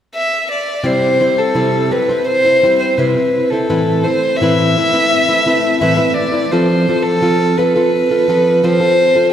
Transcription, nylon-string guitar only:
0.84 C3 G3 C4 E4 C5
1.20 G3 C4 E4 C5
1.55 C3 G3 C4 E4 C5
1.91 G3 C4 E4 C5
2.09 C4 E4 C5
2.45 C4 E4 C5
2.63 G3 C4 E4 C5
2.98 C3 G3 C4 E4 C5
3.17 C4 E4
3.52 C4 E4 C5
3.69 A2 E3 A3 C4 E4 B4
4.04 A3 C4 E4
4.41 A2 E3 A3 C4 E4 B4
4.77 A3 C4 E4 B4
4.93 A3 C4 E4 B4
5.29 A3 C4 E4 B4
5.46 A3 C4 E4 B4
5.81 A2 E3 A3 C4 E4 B4
5.97 A3 C4 E4 B4
6.32 A3 C4 E4 B4
6.52 F3 C4 F4 A4
6.88 F3 C4 F4 A4
7.22 F3 C4 F4 A4
7.58 F3 C4 F4 A4
7.76 C4 F4 A4
8.11 C4 F4 A4
8.28 F3 C4 F4 A4
8.64 F3 C4 F4 A4
8.80 C4 F4 A4
9.15 C4 F4 A4

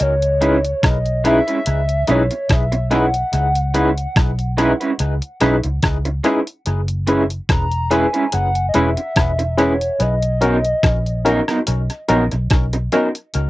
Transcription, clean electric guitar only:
0.41 G#3 C#4 E4 B4
1.24 G#3 C#4 E4 B4
1.47 G#3 C#4 E4 B4
2.08 G#3 C#4 E4 B4
2.31 muted clean electric guitar stroke
2.72 muted clean electric guitar stroke
2.91 G#3 C#4 E4 B4
3.74 G#3 C#4 E4 B4
4.57 G#3 C#4 E4 B4
4.81 G#3 C#4 E4 B4
5.41 G#3 C#4 E4 B4
5.64 muted clean electric guitar stroke
6.05 muted clean electric guitar stroke
6.24 G#3 C#4 E4 B4
7.07 G#3 C#4 E4 B4
7.91 G#3 C#4 E4 B4
8.13 G#3 C#4 E4 B4
8.74 G#3 C#4 E4 B4
8.97 muted clean electric guitar stroke
9.39 muted clean electric guitar stroke
9.58 G#3 C#4 E4 B4
10.41 F#3 B3 D#4 A#4
11.25 F#3 B3 D#4 A#4
11.48 F#3 B3 D#4 A#4
12.09 F#3 B3 D#4 A#4
12.32 muted clean electric guitar stroke
12.73 muted clean electric guitar stroke
12.92 F#3 B3 D#4 A#4

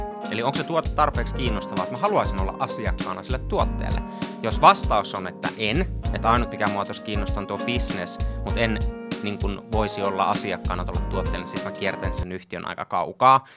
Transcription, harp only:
Already playing: A#2 F3 G#3 A#3 C#4
0.21 A#2 F3 G#3 C4
1.13 G#2 D#3 G3
1.17 C4
1.45 G#2 D#3 G3 C4
2.04 G#2 D#3 G3 C4
3.57 G#2 D#3 G3
3.61 A#3
3.89 G#2 D#3 G3 A#3
4.50 G#2 D#3 G3
4.55 B3
4.61 C4
6.03 A#2 F3 G#3
6.07 C#4
7.56 A#2 F3 G#3 C#4
8.48 A#2 F3 G#3 A#3
10.00 A#2 F3 G#3
10.04 C4
10.93 G#2 D#3 G3
10.97 C4
11.24 G#2 D#3 G3
11.28 C4
11.84 G#2 D#3 G3
11.88 C4

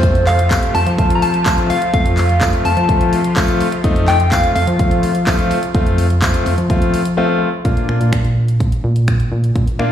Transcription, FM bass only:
Already playing: F2
0.75 F2
0.86 F3
1.94 F2
2.65 F2
2.77 F3
3.84 F2
4.56 F2
4.67 F3
5.75 F2
6.46 F2
6.58 F3
7.65 A#2
7.89 A#2
8.01 A#2
8.84 A#2
9.32 A#2
9.56 A#2
9.79 A#2

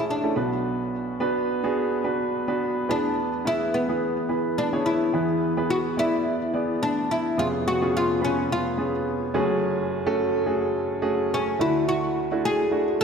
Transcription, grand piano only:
Already playing: A1 A2 A3 C#4 E4 G#4 A4
0.23 A3 C#4 E4 A4
0.36 B1 B2 B3 D4 F#4 B4
1.20 B3 D4 F#4 B4
1.64 B3 D4 F#4 G#4
2.04 B3 D4 F#4 B4
2.48 B3 D4 F#4 B4
2.89 E2 E3 B3 E4 G#4 B4
3.45 B3 E4 G#4 B4
3.89 B3 E4 G#4 B4
4.29 B3 E4 G#4 B4
4.73 B3 E4 G#4 C#5
5.13 E2 E3 B3 E4 G#4 B4
5.57 B3 E4 G#4 B4
5.97 B3 E4 G#4 D5
6.54 B3 E4 G#4 D5
7.38 F1 F2 B3 C#4 F4 G#4
7.82 B3 C#4 F4 G#4
8.21 B3 C#4 F4 B4
8.78 B3 C#4 F4 G#4
9.34 F#1 F#2 A3 C#4 F#4 G#4
10.06 A3 C#4 F#4 A4
10.46 A3 C#4 F#4 G#4
11.02 A3 C#4 F#4 G#4
11.59 D2 D3 A3 D4 E4 F#4
12.32 A3 D4 E4 F#4
12.71 A3 D4 E4 F#4

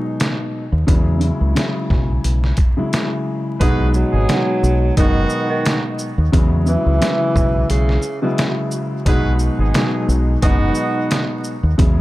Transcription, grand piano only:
Already playing: B2 F#3 G#3 D#4
0.87 C#3 F#3 G#3 E4
1.20 C#3 F#3 G#3 E4
1.55 C#3 F#3 G#3 E4
2.77 C#3 F#3 G#3 E4
3.60 B2 F#3 G#3 D#4
4.28 B2 F#3 G#3 D#4
4.97 B2 F#3 G#3 D#4
6.32 C#3 F#3 G#3 E4
6.65 C#3 F#3 G#3 E4
7.01 C#3 F#3 G#3 E4
8.22 C#3 F#3 G#3 E4
9.05 B2 F#3 G#3 D#4
9.74 B2 F#3 G#3 D#4
10.43 B2 F#3 G#3 D#4
11.78 C#3 F#3 G#3 E4

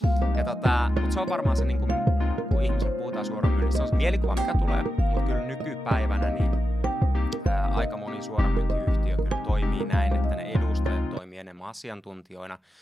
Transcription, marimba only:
0.04 F5
0.35 D#5
1.28 C#5
1.90 F5
2.52 C#5
2.82 C5
3.75 D#5
4.38 G5
4.99 F5
5.30 D#5
6.17 F5
6.23 D#5
6.84 G5
7.46 F5
7.77 D#5
8.70 D#5
9.31 G#5
9.93 F5
10.24 D#5

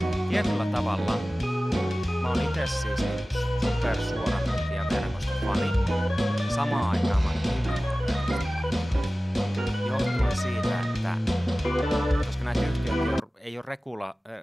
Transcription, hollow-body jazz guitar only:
0.02 F#3 B3 D#4
0.98 E3 A3 C#4
1.74 D#3 A3 C#4
3.01 F3 C4 D#4
3.83 E3 G#3 D4 F#4
4.92 D#3 A#3 C#4 F#4
5.42 A#3 E4 G4
5.88 F3 B3 D#4 G#4
6.71 G#3 D4 F4
7.64 D#3 F#3 C#4 F4
8.30 D#3 C#4 G4 B4
8.94 D#3 C#4 G4 B4
9.57 G#3 B3 F#4 A#4
10.20 G#3 B3 F#4 A#4
12.56 G3 B3 E4
12.87 G3 B3 E4

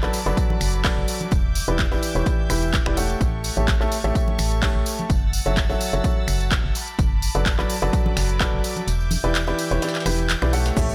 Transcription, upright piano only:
0.03 F#3 F#4 A4 B4 D5
0.26 F#3 F#4 A4 B4 D5
0.84 F#3 F#4 A4 B4 D5
1.68 E3 E4 G4 B4 D5
1.92 E3 E4 G4 B4 D5
2.15 E3 E4 G4 B4 C#5
2.26 E3 E4 G4 B4
2.50 E3 E4 G4 B4 E5
2.86 E3 E4 G4 B4 D5
2.97 A3 G4 A4 C#5 F#5
3.57 A3 G4 A4 C#5 E5
3.81 A3 G4 A4 C#5 E5
4.04 A3 G4 A4 C#5 E5
4.62 A3 G4 A4 C#5 E5
5.46 F#3 F#4 A4 C#5 E5
5.70 F#3 F#4 A4 C#5 E5
5.93 F#3 F#4 A4 C#5 E5
6.04 F#3 F#4 A4 C#5 E5
7.35 F#3 F#4 A4 B4 D5
7.59 F#3 F#4 A4 B4 D5
7.82 F#3 F#4 A4 B4 D5
8.40 F#3 F#4 A4 B4 D5
9.24 E3 E4 G4 B4 D5
9.48 E3 E4 G4 B4 D5
9.71 E3 E4 G4 B4 C#5
9.82 E3 E4 G4 B4 D5
10.06 E3 E4 G4 B4 E5
10.42 E3 E4 G4 B4 D5
10.53 A3 G4 A4 C#5 F#5
10.77 A3 G4 A4 C#5 E5

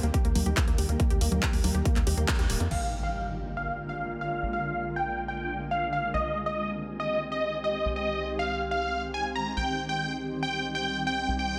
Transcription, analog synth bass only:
0.03 D#2
0.25 D#2
0.35 D#2
0.46 D#2
0.68 D#2
0.78 D#2
0.89 D#2
1.10 D#2
1.21 D#2
1.32 D#2
1.53 D#2
1.64 D#2
1.75 D#2
1.96 D#2
2.07 D#2
2.17 D#2
2.39 D#2
2.50 D#1
2.60 F2
2.71 A#1
4.43 A#1
6.14 C2
7.85 C2
9.57 C2
11.28 C2

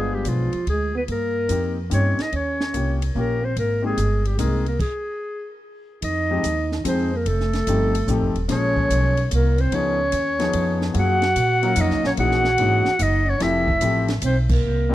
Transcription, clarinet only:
Already playing: G#4
0.14 G4
0.28 F4
0.69 G#4
0.97 B4
1.12 A#4
1.94 C#5
2.22 D#5
2.36 C#5
3.18 A#4
3.44 C5
3.59 A#4
3.86 G#4
4.26 G4
4.39 G#4
4.68 A#4
4.81 G#4
6.04 D#5
6.88 C5
7.16 A#4
7.28 A4
8.51 C#5
9.34 A#4
9.61 C5
9.75 C#5
10.99 F#5
11.81 D#5
12.07 C#5
12.20 F#5
13.02 D#5
13.29 C#5
13.42 E5
14.26 C5
14.53 A#4

